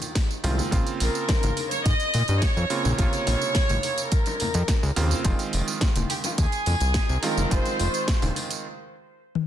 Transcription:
Already playing: D#3 G#3 C4 F4
0.02 closed hi-hat, tambourine
0.15 kick, snare, closed hi-hat, tambourine
0.31 tambourine
0.43 C2 D#3 G#3 C4 F4, open hi-hat, tambourine, low conga
0.58 tambourine, high conga
0.71 A#1 C#3 A#3 C4 F4, kick, closed hi-hat, tambourine, high bongo
0.87 closed hi-hat, tambourine
1.00 A#1 A#4, open hi-hat, tambourine
1.15 A#4, tambourine
1.29 kick, snare, closed hi-hat, tambourine, high bongo
1.43 G#1, closed hi-hat, tambourine, high conga
1.57 open hi-hat, tambourine
1.71 C#5, closed hi-hat, tambourine, high bongo
1.85 G#2 D#5, kick, closed hi-hat, tambourine
2.00 closed hi-hat, tambourine
2.14 A#2, open hi-hat, tambourine, high conga
2.28 G2, closed hi-hat, tambourine, high bongo
2.41 C#5, kick, snare, closed hi-hat, tambourine
2.56 F2, tambourine
2.70 C#3 A#3 C4 F4, open hi-hat, tambourine, high bongo
2.85 A#1, tambourine, high conga
2.98 A#1 C3 C#3 A#3 F4 C#5, kick, closed hi-hat, tambourine
3.13 closed hi-hat, tambourine
3.27 A#1, open hi-hat, tambourine, high bongo
3.42 tambourine
3.55 kick, snare, closed hi-hat, tambourine
3.69 G#1, open hi-hat, tambourine, high bongo, high conga
3.83 open hi-hat, tambourine
3.98 closed hi-hat, tambourine
4.11 A#4, kick, closed hi-hat, tambourine
4.26 closed hi-hat, tambourine, high bongo
4.40 open hi-hat, tambourine, high conga, low conga
4.54 F2, closed hi-hat, tambourine
4.68 kick, snare, closed hi-hat, tambourine, high bongo
4.83 C#2, tambourine
4.96 D#2 C#3 A#3 C4 F4, open hi-hat, tambourine, low conga
5.11 tambourine, high conga
5.24 F1 D#3 G#3 C4 F4, kick, closed hi-hat, tambourine, high bongo
5.39 closed hi-hat, tambourine
5.53 F1, open hi-hat, tambourine
5.68 tambourine, high bongo
5.81 kick, snare, closed hi-hat, tambourine
5.95 D#1, closed hi-hat, tambourine, high conga
6.10 G4, open hi-hat, tambourine
6.24 F4, closed hi-hat, tambourine, high bongo
6.38 D#2 G#4, kick, closed hi-hat, tambourine
6.52 closed hi-hat, tambourine
6.66 F2, open hi-hat, tambourine, high bongo, high conga
6.80 C2, closed hi-hat, tambourine
6.94 kick, snare, closed hi-hat, tambourine
7.09 C2, tambourine
7.23 D#3 G#3 C4 F4 A#4, open hi-hat, tambourine, high bongo
7.37 F1, tambourine, high conga
7.50 F1 D#3 G#3 C4 F4 C5, kick, closed hi-hat, tambourine
7.66 closed hi-hat, tambourine, high bongo
7.80 F1, open hi-hat, tambourine
7.94 closed hi-hat, tambourine
8.08 kick, snare, closed hi-hat, tambourine
8.22 D#1, open hi-hat, tambourine, high bongo, high conga
8.36 open hi-hat, tambourine
8.51 closed hi-hat, tambourine
9.35 high tom

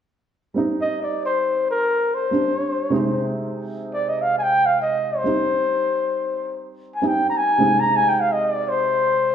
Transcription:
0.54 G3 C4 D#4
0.81 D#5
1.03 D5
1.26 C5
1.71 A#4
2.14 C5
2.31 G3 C4 D4
2.58 C#5
2.69 C5
2.82 C#5
2.90 C3 G#3 C4 D#4
2.94 C5
3.94 D5
4.09 D#5
4.22 F5
4.39 G#5
4.43 G5
4.66 F5
4.82 D#5
5.17 C5
5.24 G3 C4 D#4
6.95 G#5
7.02 G3 C4 D#4
7.07 G5
7.30 A#5
7.37 G#5
7.58 C3 G#3 C4 D#4
7.80 A#5
7.96 G#5
8.09 G5
8.21 F5
8.33 D#5
8.45 D5
8.69 C5

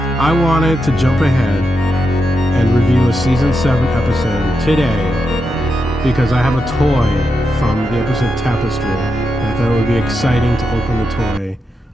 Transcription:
Already playing: C#2 C#3
0.00 G#3 G#4
0.14 F5
0.29 C#5
0.44 G#4
0.59 G#3
0.74 F#1 F#2 F#5
0.89 F#4
1.03 C#5
1.17 A#5
1.32 C#5
1.47 F#4
1.62 C#5
1.76 A#3 A#5
1.91 C#3 F#5
2.07 F#4
2.21 C#5
2.36 A#5
2.50 C#5
2.65 F#4
2.79 C#5
2.94 A#3 A#5
3.08 E1 E2 F#5
3.22 F#4
3.36 C#5
3.51 A#5
3.65 C#5
3.80 F#4
3.95 C#5
4.09 A#3 A#5
4.24 E1 E2 F#5
4.38 F#4
4.53 C#5
4.68 A#5
4.82 C#5
4.96 F#4
5.11 C#5
5.26 A#3 A#5
5.41 D#1 D#2 F#5
5.55 F#4
5.69 D#5
5.84 B5
5.98 D#5
6.13 F#4
6.27 D#5
6.41 B3 B5
6.57 D1 D2 F#5
6.70 F#4
6.85 C5
7.00 C6
7.14 C5
7.29 F#4
7.44 C5
7.60 C4 C6
7.75 C#1 C#2 F5
7.90 F4
8.05 C#5
8.20 G#5
8.35 C#5
8.50 F4
8.65 C#5
8.80 G#3 G#5
8.94 G#2 F5
9.10 F4
9.24 C#5
9.39 G#5
9.53 C#5
9.69 F4
9.84 C#5
9.99 G#3 G#5
10.14 D#1 D#2 F#5
10.29 F#4
10.44 C#5
10.59 F#5
10.73 C#5
10.89 F#4
11.03 C#5
11.18 D#4 F#5
11.33 A#2 C#5

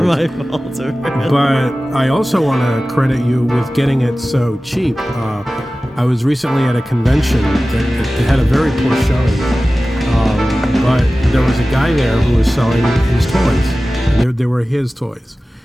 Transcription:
Already playing: C3 A#3 D4 A4 E5
1.04 G3 A#3 C4 D4 E4 G4
1.53 A3 A#3 C4 D4 E4 A4
2.51 A3 A#3 C4 D4 E4 A4
3.12 A#4, high conga
3.49 A3 A#3 C4 D4 E4 A4, muted conga, high conga
3.86 muted conga, high conga
4.23 low conga
4.35 muted conga, high conga
4.73 muted conga, high conga
4.85 low conga
4.97 G3 A#3 C4 D4 E4 G4
5.09 high conga
5.22 muted conga
5.46 A3 A#3 C4 D4 E4 A4, high conga
5.58 muted conga
5.83 high conga
6.45 A3 A#3 C4 D4 E4 A4
7.06 C2 C3 C4 E4 A#4, kick, crash, ride, muted conga
7.30 snare, ride, high conga
7.42 A3 A#3 D4 E4 A4, muted conga, high conga
7.55 C3, snare, ride
7.68 C3
7.80 A#2, ride
7.92 muted conga
8.04 G3, ride
8.17 low conga
8.28 E3, kick, ride, muted conga, high conga
8.42 kick
8.53 snare, ride
8.66 snare
8.78 C3, ride, muted conga, low conga
8.91 G3 A#3 D4 E4 G4, snare, high conga
9.02 C2 C3, kick, ride
9.15 muted conga
9.27 A#1, kick, open hi-hat, high conga
9.39 A3 A#3 D4 E4 A4, ride, high conga
9.52 C3, snare, ride
9.64 C3, kick, muted conga
9.76 A#2, ride
10.01 G3, ride, muted conga
10.13 kick, low conga
10.25 E3, snare, ride, high conga
10.38 A3 A#3 D4 E4 A4
10.50 ride, muted conga
10.63 ride
10.73 C3, snare, ride, low conga
10.87 muted conga, high conga
10.99 C2 C3 A4, kick, ride
11.23 A#1, snare, ride, high conga
11.36 A3 A#3 D4 E4 A4, muted conga, high conga
11.48 C3, snare, ride
11.61 C3
11.72 A#2, ride, muted conga
11.97 G3, ride
12.10 low conga
12.22 E3, kick, ride, muted conga, high conga
12.35 kick
12.47 snare, ride
12.59 snare, muted conga
12.71 C3, ride, low conga
12.84 G3 A#3 D4 E4 G4, snare, high conga
12.96 C2 C3, kick, ride
13.08 muted conga
13.20 A#1, kick, open hi-hat, high conga
13.33 A3 A#3 D4 E4 A4, ride, high conga
13.45 C3, snare, ride, muted conga
13.58 C3, kick
13.70 A#2, ride
13.94 G3, ride, muted conga
14.07 kick, low conga
14.19 E3, snare, ride, high conga

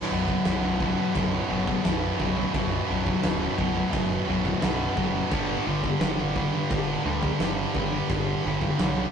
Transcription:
Already playing: B1 B2
0.11 B0 B1 F#2 B2
0.28 B1 F#2, kick
0.45 B0 B1 F#2 B2, snare, crash
0.64 B1 F#2
0.80 B1 F#2 B2, kick
0.98 B1 F#2
1.15 B0 B1 F#2 B2, kick, crash
1.49 F#1 B1 F#2 B2
1.67 B1 F#2, kick
1.83 B0 B1 F#2 B2, snare, crash
2.20 B0 B1 F#2 B2, kick
2.36 B1 F#2
2.54 B0 B1 F#2 B2, kick, crash
2.89 B0 B1 F#2 B2
3.06 B1 F#2, kick
3.23 D1 B1 F#2 B2, snare, crash
3.40 B1 F#2
3.58 B0 B1 F#2 B2, kick
3.75 B1 F#2
3.91 F#1 B1 F#2 B2, kick, crash
4.28 B0 B1 F#2 B2
4.45 B1 F#2, kick
4.61 B1 F#2 B2, snare, crash
4.95 F#1 B1 F#2 B2, kick
5.12 B1 F#2
5.30 G1 G2 D3 G3, kick, crash
5.66 G1 G2 D3 G3
5.83 G2 D3, kick
6.00 G1 G2 D3 G3, snare, crash
6.18 G2 D3
6.36 G2 D3 G3, kick
6.54 G2 D3
6.70 G1 G2 D3 G3, kick, crash
7.05 D2 G2 D3 G3
7.23 G2 D3, kick
7.40 G1 G2 D3 G3, snare, crash
7.75 G1 G2 D3 G3, kick
7.93 G2 D3
8.10 G1 G2 D3 G3, kick, crash
8.45 G1 G2 D3 G3
8.62 G2 D3, kick
8.79 B1 G2 D3 G3, snare, crash
8.98 G2 D3

